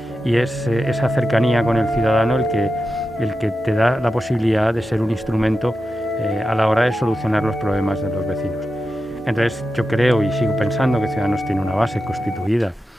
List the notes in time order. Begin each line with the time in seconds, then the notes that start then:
Already playing: D2 D3 B3 D4 F#4 B4
0.08 C#2 C#5
0.34 C#3
0.59 A3
0.83 E4 E5
1.09 A4
1.33 E4
1.57 D2 F5
1.85 A3
2.11 D4 A4
2.37 E2 F5
2.64 E3
2.90 A3
3.16 C#4 E5
3.43 A4
3.70 C#4
3.96 E2
4.25 B3
4.51 E4 G#4
4.76 A1 C#5
5.04 E2
5.28 A3
5.54 E4 E5
5.81 A4
6.06 E4
6.31 A4 F#5
6.58 E4
6.84 A3
6.91 G#5
7.09 D2 F#5
7.34 D3
7.61 B3
7.87 D4 D5
8.13 F#4
8.37 B4
8.63 F#4
8.86 D4
9.10 B3
9.35 C#2 C#5
9.60 C#3
9.84 A3
10.07 E4 E5
10.33 A4
10.57 E4
10.81 D2 F#5
11.09 A3
11.35 D4 A4
11.63 E2 F#5
11.91 B2
12.19 G#3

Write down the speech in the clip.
y es eh, esa cercanía con el ciudadano el que, el que te da la posibilidad de ser un instrumento eh, a la hora de solucionar los problemas de los vecinos. Entonces, yo creo y sigo pensando que Ciudadanos tiene una base constituida